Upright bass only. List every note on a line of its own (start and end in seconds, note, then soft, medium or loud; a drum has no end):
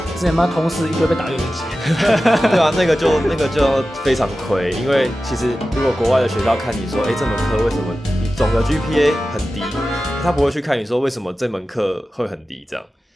0.04 0.37 E2 medium
0.38 0.71 D2 medium
0.71 1.04 G2 medium
1.05 1.24 F2 medium
1.26 muted upright bass stroke soft
1.38 1.71 E2 medium
1.72 2.04 C2 medium
2.05 2.37 A#1 medium
2.39 2.71 A1 medium
2.71 3.04 E1 medium
3.05 3.37 F1 medium
3.38 3.71 G1 medium
3.71 3.91 A1 medium
3.93 muted upright bass stroke soft
4.05 4.37 F1 medium
4.38 4.71 G1 medium
4.72 5.04 A#1 medium
5.05 5.37 C2 medium
5.39 5.71 E2 medium
5.72 6.04 F2 medium
6.05 6.37 G2 medium
6.38 6.71 E2 medium
6.71 7.04 C2 medium
7.04 7.37 A1 medium
7.38 7.70 G1 medium
7.71 8.04 A1 medium
8.04 8.37 F#1 medium
8.38 8.70 G1 medium
8.71 9.04 A#1 medium
9.05 9.38 F2 medium
9.39 9.51 D2 medium
9.49 9.60 A#1 medium
9.61 9.71 G1 medium
9.71 10.04 A#1 medium
10.05 10.37 C#2 medium
10.38 10.53 D#2 medium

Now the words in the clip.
之前妈同事一堆被打六十几，对啊，那个就那个就非常亏，因为其实如果国外的学校看你说，哎，这门课为什么你总的 GPA 很低，可他不会去看你说为什么这门课会很低这样。